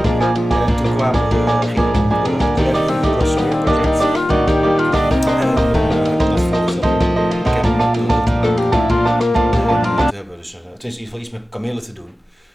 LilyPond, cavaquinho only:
\new Staff \with { instrumentName = "Cavaquinho" } { \time 4/4 \key bes \major \tempo 4 = 95 <d' bes' d'' aes''>16 <bes' d'' aes''>16 r16 <bes' d'' aes''>16 <d' bes' d'' aes''>8. <bes' d'' aes''>16 <d' bes' d'' aes''>16 <bes' d'' aes''>16 r16 <bes' d'' aes''>8 <bes' d'' aes''>16 <d' bes' d'' aes''>16 <bes' d'' aes''>16 | <d' g' d'' ees''>16 <g' d'' ees''>16 r16 <g' d'' ees''>16 <g' d'' ees''>8. <g' d'' ees''>16 <d' g' d'' ees''>16 <g' d'' ees''>16 r16 <g' d'' ees''>8 <g' d'' ees''>16 <d' g' d'' ees''>16 <g' d'' ees''>16 | <ees' bes' c'' ees''>16 <bes' c'' ees''>16 r16 <bes' c'' ees''>16 <ees' c'' ees''>8. <bes' c'' ees''>16 <f' a' c'' ees''>16 <a' c'' ees''>16 r16 <a' c'' ees''>8 <a' c'' ees''>16 <f' a' c'' ees''>16 <a' c'' ees''>16 | <bes' d'' f'' a''>16 <d'' f'' a''>16 r16 <d'' f'' a''>16 <bes' d'' f'' a''>8. <d'' f'' a''>16 <bes' d'' f'' a''>16 <d'' f'' a''>16 r16 <d'' f'' a''>8 <d'' f'' a''>16 <bes' d'' f'' a''>16 <d'' f'' a''>16 | }